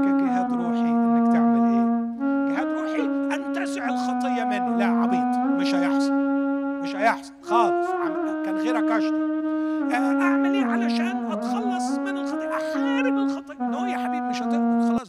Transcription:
Already playing: C#4
0.27 B3
0.47 A#3
2.17 C#4
2.58 D#4
3.00 C#4
3.42 C#4
3.80 C#4
3.86 B3
4.67 A#3
5.08 B3
5.47 C#4
7.44 F4
7.87 F#4
7.97 F4
8.07 D#4
8.15 F4
8.23 D#4
9.42 D#4
9.82 C#4
9.92 C#4 D#4
10.64 A#3
11.10 B3
11.20 A#3
11.30 G#3
11.40 A#3
11.47 B3
11.54 A#3
11.61 B3
11.90 C#4
12.32 D#4
12.75 C#4
13.59 B3
13.67 A#3
13.75 B3
14.43 A#3

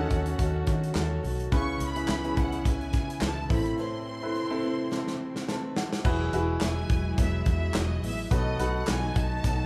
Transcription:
Already playing: D#3 F#3 A3 C#4 F#4 F#5
0.00 D#4 F#4 A4
0.10 D#2 C#4 F#4 A4, kick, closed hi-hat
0.26 closed hi-hat
0.38 D#2 F#3 C#4 F#4 A4, kick, closed hi-hat
0.67 D#3, kick, snare, closed hi-hat
0.83 closed hi-hat
0.94 D#2 F#3 C#4 F#4 A4, snare, clap
1.23 B1 C#4 F#4 A4, open hi-hat
1.40 closed hi-hat
1.52 C#2 C#3 G#3 B3 C#4 E4 G#4 B4 C#6, kick, closed hi-hat
1.80 C#2 B5, closed hi-hat
1.96 C#4 E4 G#4 B4, closed hi-hat
2.08 C#2 G#3 B3 E4 B4, snare, clap
2.24 C#4 E4 G#4 B4, closed hi-hat
2.36 C#2 B3 E4 B4 F#5, kick, closed hi-hat
2.52 closed hi-hat
2.65 C#2 G#3 B3 E4 B4 G#5, kick, closed hi-hat
2.81 closed hi-hat
2.93 C#3, kick, snare, closed hi-hat
3.10 closed hi-hat
3.21 C#2 G#3 B3 E4 B4 A5, snare, clap
3.49 A1 A2 C3 A3 C4 E4 A4 B4 B5, kick, open hi-hat
3.66 closed hi-hat
3.78 A2 E3 A3 C4 E4 B4 C6
4.22 C4 E4 A4 B4
4.34 A3 C4 E4 B4
4.50 C4 E4 A4
4.63 A3 C4 E4 B4
4.91 A3 C4 E4 B4, snare
5.08 snare
5.36 snare
5.47 A3 C4 E4 B4 A5, snare
5.76 A3 C4 E4 B4 F#5, snare
5.93 snare
6.04 E1 E3 F#3 G#3 B3 E4 F#4 G#4 B4, kick, crash
6.33 E1 E4 F#4 G#4 B4, closed hi-hat
6.61 E1 F#3 B3 E4 G#4 G#5, snare, clap, closed hi-hat
6.89 E1, kick, closed hi-hat
7.18 E1 E3 F#3 B3 E4 G#4 E5, kick, closed hi-hat
7.46 E2 E5, kick, closed hi-hat
7.74 E1 F#3 B3 E4 G#4 D#5, snare, clap, closed hi-hat
8.02 A1 B3 E4 G#4 E5, open hi-hat
8.30 B1 B2 D#3 F#3 A3 B3 D#4 F#4 A4 B4 D#5, kick, closed hi-hat
8.59 B1 D#4 F#4 A4 B4 F#5, closed hi-hat
8.87 B1 F#3 B3 D#4 A4 G#5, snare, clap, closed hi-hat
9.16 B1 A5, kick, closed hi-hat
9.43 B1 B2 D#3 F#3 B3 D#4 A4, kick, closed hi-hat

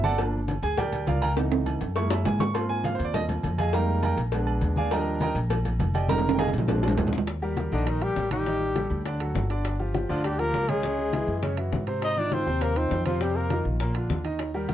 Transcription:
Already playing: G1 F#3 A#3 C4
0.04 A4 D5 F#5 A5, high conga
0.18 F3 A#3 D4, cowbell, high conga, low agogo
0.33 high conga
0.48 cowbell, high conga, low agogo
0.62 D2 G#4 G#5, cowbell, high conga
0.78 G4 A#4 D5 G5, cowbell, high conga, low conga, low agogo
0.92 cowbell, high conga, low conga, low agogo
1.07 C#2 F4 A#4 D5 F5, cowbell, high conga, low timbale, low agogo
1.22 A#4 F5 G5 A#5, cowbell, high conga, low agogo
1.36 E3 B3 D#4, cowbell, high conga, high timbale
1.52 high conga, high timbale
1.66 cowbell, high conga, low timbale, low agogo
1.81 F#2, cowbell, high conga, high timbale
1.96 G#3 A#3 E4 C#6, cowbell, high conga, low timbale, low agogo
2.10 E5, high bongo, high conga, low agogo
2.25 G#2 G#5, cowbell, high bongo, high conga, low timbale
2.39 C#6, low bongo, high conga, low timbale
2.53 A#3 C4 F4 C6, cowbell, high conga, low agogo
2.69 G#5, high conga
2.84 F5, cowbell, high conga, low agogo
2.95 C5, high conga
2.99 D#2, cowbell
3.05 D5
3.14 D#5, cowbell, high conga, low conga, low agogo
3.29 cowbell, high conga, low conga, low agogo
3.43 F2, cowbell, high conga, low agogo
3.58 G#4 D#5 F5 G#5, cowbell, high conga, low agogo
3.73 G3 G#3 A#3 D#4 A#4 F5 G5 A#5, cowbell, high conga
3.88 high conga
4.03 A#4 F5 G5 A#5, cowbell, high conga, low agogo
4.17 A#1, cowbell, high conga
4.32 G#3 B3 D4, cowbell, high conga, low agogo
4.47 high conga, low agogo
4.61 D#2, cowbell, high conga
4.76 G#4 D5 F5 G#5, high conga
4.91 F3 G3 D4 A#4 D#5 G5 A#5, cowbell, low agogo
5.06 high conga
5.21 A#4 D#5 G5 A#5, cowbell, high conga, low agogo
5.35 A#1, cowbell, high conga
5.50 cowbell, high conga, low conga, low agogo
5.65 cowbell, high conga, low conga, low agogo
5.79 F1, cowbell, high conga, low timbale, low agogo
5.94 G4 D5 D#5 G5, cowbell, high conga, low agogo
6.08 G3 G#3 D#4 A#4 A#5, cowbell, high conga, high timbale
6.18 high conga, high timbale
6.28 high conga, high timbale
6.34 G5, high conga
6.39 G#4 D#5 F5 G#5, cowbell, high timbale, low agogo
6.48 high conga, high timbale
6.53 A#1, cowbell
6.58 high conga, low timbale
6.67 G#3 C4 D4, cowbell, high bongo, low conga, low timbale, low agogo
6.78 low conga
6.83 high bongo, low agogo
6.88 low conga
6.97 D#2, cowbell, low bongo, low conga, low timbale
7.07 low conga, low timbale
7.13 low bongo
7.17 low conga, low timbale
7.26 high bongo, high conga, high timbale
7.42 G3 G4 A#4, high bongo, high conga
7.57 G3 G4 A#4, high bongo, high conga, high timbale
7.71 A#1 D3 D#3 D4 D#4 D#5, high bongo, high conga
7.86 D#3 D#4, high bongo, high conga, high timbale
8.01 G3 G4 A#4, high conga, high timbale
8.16 A1, high bongo, low bongo, high conga
8.31 D#3 G3 D#4 G4 D#5, high bongo, high conga, high timbale
8.46 D#3 D#4 D#5, high bongo, high conga
8.61 high bongo, high conga
8.75 G3 G4 A4, high bongo, high conga, high timbale
8.90 D2, high bongo, high conga
9.05 D3 D4 D5, high bongo, high conga, high timbale
9.20 F#3 F#4 A4, high conga, high timbale
9.35 G1, high bongo, low bongo, high conga, low timbale
9.50 D3 D4 D5, high bongo, high conga, high timbale
9.65 high bongo, high conga, high timbale
9.79 F3 F4 G4, high bongo, high conga
9.94 F3 F4 G4, high bongo, high conga, high timbale
10.09 D2 D3 F3 D4 F4 D5, high bongo, high conga
10.24 G3 G4, high bongo, high conga, high timbale
10.39 F3 A#3 F4 G4 A#4, high conga, high timbale
10.54 C#2, high bongo, low bongo, high conga
10.69 C#3 G#3 C#4 G#4 C#5, high bongo, high conga, high timbale
10.83 C#3 C#4 C#5, high bongo
10.98 high bongo, high conga
11.13 E3 E4 G#4, high bongo, high conga, high timbale
11.27 F#2, high bongo, high conga
11.43 C#3 C#4 C#5, high bongo, high conga, high timbale
11.57 E3 E4 F#4, high conga, high timbale
11.72 G#2, high bongo, low bongo, high conga
11.87 C3 C4 C5, high bongo, high conga, high timbale
12.02 D#4 D#5, high bongo, high conga, high timbale
12.17 D#3 D4 D#4 F4 D5, high bongo, high conga
12.31 D#3 C4 D#4 F4 C5, high bongo, high conga, high timbale
12.46 D#2 C3 C4 C5, high bongo, high conga
12.61 A#3 A#4, high bongo, high conga, high timbale
12.76 D#3 C4 D#4 F4 C5, high conga, high timbale
12.91 F2, high bongo, low bongo, high conga
13.06 C3 F3 C4 F4 C5, high bongo, high conga, high timbale
13.20 C3 G3 C4 G4 C5, high bongo, high conga
13.35 A#3 A#4, high bongo, high conga
13.50 D#3 D#4 F4, high bongo, high conga, high timbale
13.65 A#1, high bongo, high conga
13.80 A#2 A#3 A#4, high bongo, high conga, high timbale
13.95 D3 D4 F4, high conga, high timbale
14.09 D#2, high bongo, low bongo, high conga
14.24 D#3 D#4 D#5, high bongo, high conga, high timbale
14.39 high bongo, high conga, high timbale
14.54 G3 G4 A#4, high bongo, high conga
14.69 G3 G4 A#4, high bongo, high conga, high timbale

